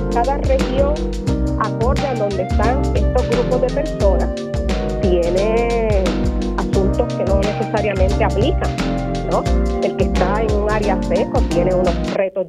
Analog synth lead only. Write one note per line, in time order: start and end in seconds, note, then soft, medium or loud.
1.99 2.29 G5 loud
2.33 2.95 F5 loud
3.01 3.64 D5 loud
3.70 4.06 D#5 loud
4.04 4.73 D5 medium
4.72 5.72 D#5 medium
7.44 7.80 G5 loud
7.78 8.11 F5 loud
8.13 11.48 F5 loud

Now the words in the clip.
cada región acorde a donde están estos grupos de personas tiene asuntos que no necesariamente aplican, ¿no? El que está en un área seco tiene unos retos